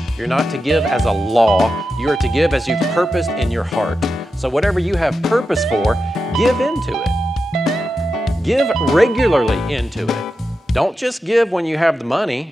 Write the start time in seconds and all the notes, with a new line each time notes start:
0.08 kick, open hi-hat
0.26 E3
0.38 E3 G#3 D4 F#4, snare, open hi-hat
0.69 E2 D5, open hi-hat
0.86 G#3 D4 F#4 G5, snare
0.99 E2, kick, open hi-hat
1.30 open hi-hat
1.47 E2 B5
1.59 E3 G#3 D4 F#4, snare, open hi-hat
1.90 B1, open hi-hat
2.07 G5, snare
2.20 E2, kick, open hi-hat
2.51 kick, open hi-hat
2.68 E3 E5
2.81 E3 G#3 D4 F#4 E5, snare, open hi-hat
3.11 E2, open hi-hat
3.28 G#3 D4 F#4
3.42 E2, kick, open hi-hat
3.72 E3 G#3 D4 F#4, open hi-hat
3.89 E2
4.02 E3 G#3 D4 F#4, snare, open hi-hat
4.33 B1, open hi-hat
4.63 E2, kick, open hi-hat
4.93 kick, open hi-hat
5.10 E3, snare
5.24 E3 G#3 D4 F#4, snare, open hi-hat
5.54 E2 D5, open hi-hat
5.71 G#3 D4 F#4 G5
5.85 E2, kick, open hi-hat
6.15 E3 G#3 D4 F#4, open hi-hat
6.32 E2 B5
6.45 E3 G#3 D4 F#4, snare, open hi-hat
6.76 B1, open hi-hat
6.94 G5
7.06 E2, kick, open hi-hat
7.36 kick, open hi-hat
7.52 E3 E5
7.66 E3 G#3 D4 F#4 E5, snare, open hi-hat
7.97 E2, open hi-hat
8.13 G#3 D4 F#4
8.27 E2, kick, open hi-hat
8.58 E5, open hi-hat
8.74 E2 B5
8.87 E3 G#3 D4 F#4, snare, open hi-hat
9.18 B1 A5, kick, open hi-hat
9.48 A1 A3 C#4 G4 B4, kick, open hi-hat
9.78 kick, open hi-hat
9.95 A2, snare
10.08 A3 C#4 G4 B4, snare, open hi-hat
10.39 A1, open hi-hat
10.69 A1, kick, open hi-hat